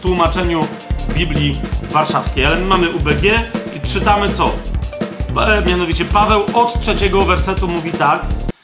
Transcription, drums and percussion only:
0.07 kick, closed hi-hat
0.17 snare
0.25 kick, closed hi-hat
0.35 snare
0.44 kick, closed hi-hat
0.53 closed hi-hat
0.62 snare, closed hi-hat
0.72 snare
0.80 closed hi-hat
0.90 kick
0.99 closed hi-hat
1.09 snare
1.17 kick, closed hi-hat
1.35 snare, closed hi-hat
1.54 closed hi-hat
1.63 snare
1.72 kick, closed hi-hat
1.83 snare
1.90 snare, closed hi-hat
2.00 snare
2.09 snare, closed hi-hat
2.19 snare
2.26 kick, closed hi-hat
2.37 kick
2.45 kick, closed hi-hat
2.55 snare
2.64 closed hi-hat
2.73 snare
2.81 snare, closed hi-hat
2.92 snare
2.99 kick, closed hi-hat
3.10 snare, closed hi-hat
3.18 kick, closed hi-hat
3.28 snare
3.36 kick, closed hi-hat
3.46 closed hi-hat
3.54 snare, closed hi-hat
3.66 snare
3.73 closed hi-hat
3.84 kick
3.91 closed hi-hat
4.02 snare
4.09 kick, closed hi-hat
4.28 snare, closed hi-hat
4.46 snare, closed hi-hat
4.56 snare
4.65 closed hi-hat
4.74 kick
4.82 kick, closed hi-hat
4.93 closed hi-hat
5.01 snare, closed hi-hat
5.11 snare
5.20 kick, closed hi-hat
5.29 kick
5.38 closed hi-hat
5.48 closed hi-hat
5.57 closed hi-hat
5.66 snare
5.74 closed hi-hat
5.92 kick, closed hi-hat
6.03 snare
6.10 kick, closed hi-hat
6.21 snare
6.29 kick, closed hi-hat
6.40 closed hi-hat
6.47 snare, closed hi-hat
6.57 snare
6.67 closed hi-hat
6.75 kick
6.84 closed hi-hat
6.95 snare
7.02 kick, closed hi-hat
7.20 snare, closed hi-hat
7.39 kick, closed hi-hat
7.49 closed hi-hat
7.57 kick, closed hi-hat
7.68 snare
7.76 snare, closed hi-hat
7.86 snare
7.94 snare, closed hi-hat
8.04 snare
8.30 kick, closed hi-hat
8.40 closed hi-hat

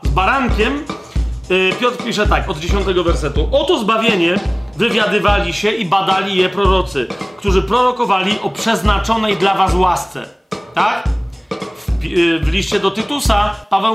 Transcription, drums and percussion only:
0.05 kick, closed hi-hat, shaker
0.21 shaker
0.33 closed hi-hat, shaker
0.49 kick, cross-stick, shaker
0.60 cross-stick, closed hi-hat, shaker
0.76 shaker
0.86 cross-stick, closed hi-hat, shaker
1.03 shaker
1.16 kick, closed hi-hat, shaker
1.32 shaker
1.44 closed hi-hat, shaker
1.59 shaker
1.71 cross-stick, closed hi-hat, shaker
1.87 shaker
1.99 cross-stick, closed hi-hat, shaker
2.15 shaker
2.25 kick, closed hi-hat, shaker
2.41 shaker
2.53 closed hi-hat, shaker
2.69 kick, cross-stick, shaker
2.80 cross-stick, closed hi-hat, shaker
2.97 shaker
3.07 kick, cross-stick, closed hi-hat, shaker
3.24 shaker
3.36 kick
4.08 snare
4.36 snare
4.45 kick, closed hi-hat
4.73 closed hi-hat
4.91 cross-stick
4.99 cross-stick, closed hi-hat
5.26 kick, cross-stick, closed hi-hat
5.55 closed hi-hat
5.83 closed hi-hat
6.10 cross-stick, closed hi-hat
6.38 cross-stick, closed hi-hat
6.65 kick, closed hi-hat
6.92 closed hi-hat
7.10 cross-stick
7.20 cross-stick, closed hi-hat
7.46 kick, closed hi-hat
7.75 closed hi-hat
8.03 closed hi-hat
8.30 cross-stick, closed hi-hat
8.58 cross-stick, closed hi-hat
8.84 kick, closed hi-hat
9.13 closed hi-hat
9.31 cross-stick
9.40 cross-stick, closed hi-hat
9.66 kick, cross-stick, closed hi-hat
9.96 closed hi-hat
10.24 closed hi-hat
10.51 cross-stick, closed hi-hat
10.79 cross-stick, closed hi-hat
11.06 kick, closed hi-hat
11.33 closed hi-hat
11.51 cross-stick
11.60 cross-stick, closed hi-hat
11.87 kick, closed hi-hat
12.16 closed hi-hat
12.43 kick, closed hi-hat
12.71 cross-stick, closed hi-hat
12.99 cross-stick, closed hi-hat
13.25 kick, closed hi-hat, shaker
13.41 shaker
13.53 closed hi-hat, shaker

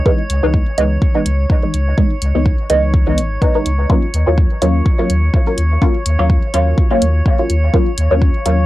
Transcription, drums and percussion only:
0.06 kick
0.30 closed hi-hat
0.54 kick
0.78 closed hi-hat
1.02 kick
1.26 closed hi-hat
1.50 kick
1.74 closed hi-hat
1.98 kick
2.22 closed hi-hat
2.46 kick
2.70 closed hi-hat
2.94 kick
3.18 closed hi-hat
3.42 kick, closed hi-hat
3.66 closed hi-hat
3.90 kick
4.14 closed hi-hat
4.38 kick
4.62 closed hi-hat
4.86 kick
5.10 closed hi-hat
5.34 kick
5.58 closed hi-hat
5.82 kick
6.06 closed hi-hat
6.30 kick
6.54 closed hi-hat
6.78 kick
7.02 closed hi-hat
7.26 kick
7.50 closed hi-hat
7.74 kick
7.98 closed hi-hat
8.22 kick
8.46 closed hi-hat

